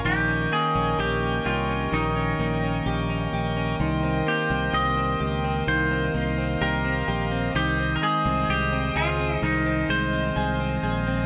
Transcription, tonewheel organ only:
Already playing: A#4 C#6
0.05 D#5 G5
3.81 D#5 C6
5.68 F5
7.55 C5 D#6
9.43 F6

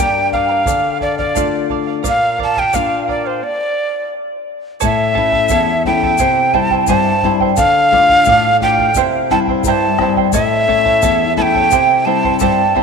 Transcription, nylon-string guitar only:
Already playing: G2 A#3 D4 G4
0.66 D3
1.36 A3 D4 F4
2.06 A#2
2.75 A#3 D4 F4
4.83 A2
5.17 A3 C#4 E4
5.51 E2
5.86 A3 C#4 E4
6.21 C3
6.54 G3 C4 E4
6.88 G2
7.24 G3 C4 E4
7.58 D3
7.92 A3 D4 F4
8.26 A2
8.61 A3 D4 F4
8.96 C3
9.30 G3 C4 E4
9.65 G2
9.98 G3 C4 E4
10.34 A2
10.67 A3 C#4 E4
11.02 E2
11.37 A3 C#4 E4
11.71 C3
12.05 G3 C4 E4
12.41 G2
12.75 G3 C4 E4

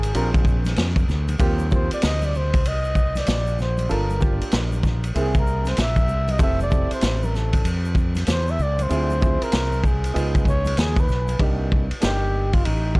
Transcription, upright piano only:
0.14 C4 D4 F4 G4
0.21 G#4
1.39 A#3 C4 F4 G4
1.70 A#3 C4 F4 G4
3.89 A#3 D4 F4 A4
4.20 A#3 D4 F4 G4
5.14 A#3 C4 E4 G#4
6.38 C4 E4 G4 A4
6.69 C4 E4 G4 A4
8.89 C4 E4 F4 G#4
9.20 C4 E4 F4 G#4
10.14 B3 D#4 F4 G#4
11.39 A#3 D4 D#4 G4
12.00 A#3 D4 D#4 G4
12.96 A#3 D4 D#4

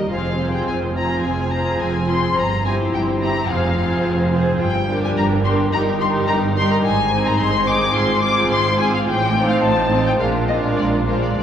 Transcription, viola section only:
Already playing: G3 G4
0.11 C4 F4
0.39 C4 F4
0.95 C4 F4
1.52 C4 F4
2.08 C4 F4
2.64 C4 E4
3.21 C4 E4
3.49 C4 F4
3.77 C4 F4
4.33 C4 F4
4.88 G3 D4
5.44 G3 D4
5.72 G3 D#4
6.00 G3 D#4
6.55 G3 D#4
7.11 C4 D#4
7.66 C4 D#4
7.94 C4 F4
8.22 C4 F4
8.79 C4 F4
9.34 C4 D#4
9.91 C4 D#4
10.19 G#3 D4
10.48 G#3 D4
11.06 G#3 D4

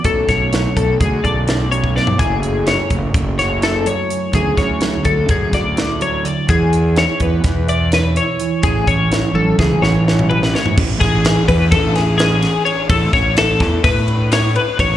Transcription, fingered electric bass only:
0.05 B1
0.29 B1
0.77 B1
1.00 D2
1.25 B1
2.20 F#1
2.91 F#1
3.15 F#1
4.34 D2
4.58 D2
5.05 D2
5.29 F#2
5.53 D2
6.49 E2
7.21 E2
7.44 E2
8.64 A1
8.87 A1
9.34 A1
9.59 C#2
9.82 A1
10.78 A1
11.01 A1
11.49 E2
11.72 A1
12.89 A1
13.14 A1
13.60 E2
13.84 A2
14.79 A1

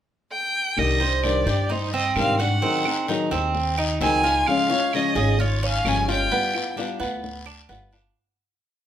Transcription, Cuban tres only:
1.00 C5
1.47 G4
1.70 D#4
1.94 C4
2.40 F#4
2.62 C4
3.09 D#4
3.31 C4
3.78 D#4
4.01 C4
4.24 F4
4.70 C#5
5.15 G#4
5.40 F4
5.63 C#4
6.08 F4
6.32 B3
6.77 D4
7.00 B3
7.46 D4
7.69 B3
7.92 D4

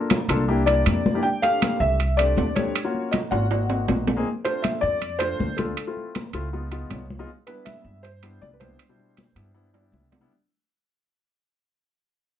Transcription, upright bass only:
0.28 C2
0.86 F2
1.80 C2
2.37 D#2
3.32 G#1
3.88 A#1
4.82 F2
5.39 D2
6.34 C#2
6.90 C2
7.84 G2
8.41 C2
9.35 G2
9.92 C2

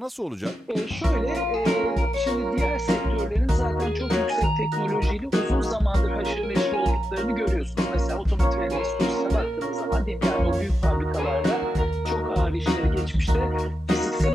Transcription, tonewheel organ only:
1.04 A#3 C#4 F4 A#4
1.66 A#3 C#4 F4 A#4
2.26 A#3 C#4 F4 A#4
2.88 A#3 C#4 F4 A#4
3.48 A#3 D#4 F#4 A#4
4.10 A#3 D#4 F#4 A#4
4.72 A#3 D#4 F#4 A#4
5.33 A#3 D#4 F#4 G#4
5.94 A#3 C#4 F4 A#4
6.56 A#3 C#4 F4 A#4
7.17 A#3 C#4 F4 A#4
7.78 A#3 C#4 F4 A#4
8.39 A#3 C#4 F4 C#5
9.01 A#3 C#4 F4 A#4
9.61 A#3 C#4 F4 A#4
10.22 A#3 C#4 F4 C#5
10.83 A#3 D#4 F#4 A#4
11.44 A#3 D#4 F#4 A#4
12.05 A#3 D#4 F#4 A#4
12.66 A#3 D#4 F#4 A#4
13.28 A#3 D#4 F#4 A#4
13.89 A#3 D#4 F#4 A#4

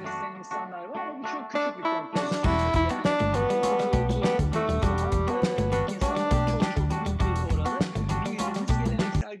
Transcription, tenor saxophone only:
1.55 D4
1.85 E4
2.16 D4
2.46 E4
2.76 E4
3.05 D4
3.35 B3
4.24 B3
4.55 A3
4.85 G3
5.30 B3
5.72 B3
6.02 D4

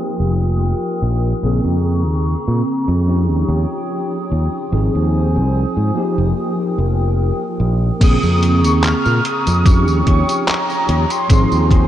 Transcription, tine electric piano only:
Already playing: F3 A#3 D#4 G4
1.42 C#3 A#3 C4 G#4
3.06 F3 C#4 D#4 G4
4.71 F3 C4 D#4 G#4
5.94 F3 A#3 D#4 G4
8.00 C#3 A#3 C4 G#4
9.64 F3 C#4 D#4 G4
11.29 F3 C4 D#4 G#4

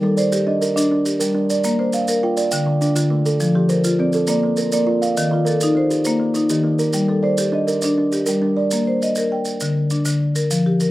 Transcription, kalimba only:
Already playing: A#4
0.03 G3
0.17 D5
0.47 D4
0.61 A#4
0.76 D#5
0.91 D4
1.20 A#4
1.34 D4
1.50 D5
1.79 A#3
1.94 F5
2.23 F4
2.37 D5
2.51 G5
2.66 D3
2.81 D4
2.96 F4
3.10 A3
3.26 A4
3.55 F3
3.69 C5
3.99 C4
4.14 A4
4.29 D5
4.43 A#3
4.58 A#4
4.73 D5
4.87 F4
5.02 F5
5.31 D#3
5.45 A#4
5.75 A#3
5.90 G4
6.05 C5
6.20 A#3
6.34 D#4
6.50 G4
6.64 A#3
6.79 A#4
7.08 G3
7.23 D5
7.52 D4
7.67 A#4
7.82 D#5
7.98 D4
8.12 G4
8.26 A#4
8.42 D4
8.57 D5

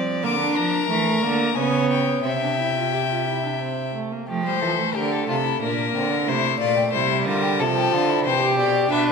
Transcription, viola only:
Already playing: C4
0.24 A#3
0.40 D4
0.90 A3
1.23 A#3
1.57 B3
2.25 C4
2.42 D4
2.60 E4
2.76 F4
2.93 G4
3.11 F4
3.27 E4
3.44 D4
3.61 C4
3.95 A3
4.12 A#3
4.29 A3
4.46 G3
4.63 F3
4.79 A3
5.62 A#3
6.29 A3
6.95 G3
7.60 F3
8.26 E3
8.41 G4
8.91 D4

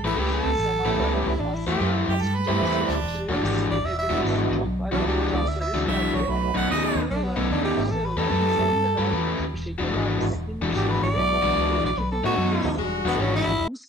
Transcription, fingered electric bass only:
0.03 A1
0.17 C#2
0.44 C#2
0.58 A1
0.85 A1
0.99 C#2
1.26 C#2
1.40 A1
1.67 E2
1.80 F#2
2.08 F#2
2.21 G2
2.49 G2
2.61 E2
2.89 D2
3.02 E1
3.29 E1
3.43 G#1
3.70 G#1
3.84 E1
4.11 E1
4.25 G#1
4.51 G#1
4.64 B1
4.92 B1
5.05 C#2
5.32 C#2
5.45 D2
5.73 D2
5.87 B1
6.14 B1
6.28 B1
6.55 B1
6.69 D#2
6.95 D#2
7.09 B1
7.37 B1
7.50 D#2
7.77 G#1
7.90 A1
8.17 E2
8.31 F#2
8.58 F#2
8.72 G2
8.98 G2
9.12 E2
9.39 D#2
9.53 E1
9.80 E1
9.94 G#1
10.20 G#1
10.34 E1
10.61 E1
10.75 G#1
11.02 G#1
11.15 B1
11.43 B1
11.56 C#2
11.84 A#1
11.96 B1
12.23 A2
12.37 F#2
12.64 D#2
12.78 E1
13.05 E1
13.18 G#1
13.46 G#1
13.59 E1

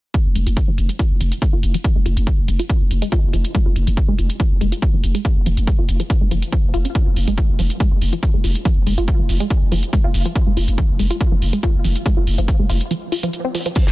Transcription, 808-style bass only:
0.25 F1
0.35 F1
0.47 F1
0.68 F1
0.78 F1
1.10 F1
1.21 F1
1.53 F1
1.63 F1
1.96 F1
2.06 F1
2.17 F1
2.38 F1
2.48 F1
2.81 F1
2.91 F1
3.23 F1
3.33 F1
3.66 F1
3.76 F1
3.87 F1
4.08 F1
4.18 F1
4.51 F1
4.61 F1
4.93 F1
5.04 F1
5.36 F1
5.46 F1
5.57 F1
5.79 F1
5.89 F1
6.21 F1
6.31 F1
6.64 F1
6.74 F1
7.06 F1
7.16 F1
7.27 F1
7.49 F1
7.59 F1
7.91 F1
8.01 F1
8.34 F1
8.44 F1
8.76 F1
8.87 F1
8.98 F1
9.19 F1
9.29 F1
9.61 F1
9.72 F1
10.04 F1
10.14 F1
10.47 F1
10.57 F1
10.68 F1
10.89 F1
10.99 F1
11.32 F1
11.42 F1
11.74 F1
11.84 F1
12.17 F1
12.27 F1
12.38 F1
12.59 F1
12.69 F1
13.87 F1

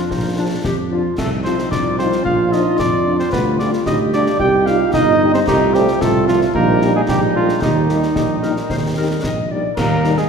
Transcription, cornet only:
Already playing: F4
1.18 A4
1.44 C5
1.71 D5
1.99 C5
2.25 F5
2.53 D#5
2.79 D5
3.19 C5
3.32 B4
3.59 D5
3.86 D#5
4.13 D5
4.40 G5
4.66 F5
4.94 D#5
5.34 C5
5.47 D#4
5.74 G4
6.01 A4
6.28 F4
6.54 A#4
6.96 G#4
7.09 G4
7.36 F4
7.62 D#4
9.77 A#4
10.18 G#4

